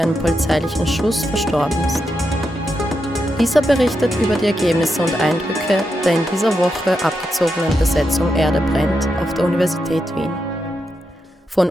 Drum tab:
CC |----------------|----------------|----------------|----------------|
HH |xxoxx-oxxxoxx-ox|xxoxx-oxxxoxx-ox|xxoxx-oxxxoxx-ox|xxoxxxoxxxoxxxox|
SD |----------------|----------------|----------------|----------------|
BD |o---o---o---o---|o---o---o---o---|o---o---o---o---|o---o---o---o---|

CC |x---------------|----------------|
HH |----------------|----------------|
SD |o---------------|----------------|
BD |o---------------|----------------|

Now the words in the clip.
einen polizeilichen Schuss verstorben ist. Lisa berichtet über die Ergebnisse und Eindrücke der in dieser Woche abgezogenen Besetzung Erde brennt auf der Universität Wien. Von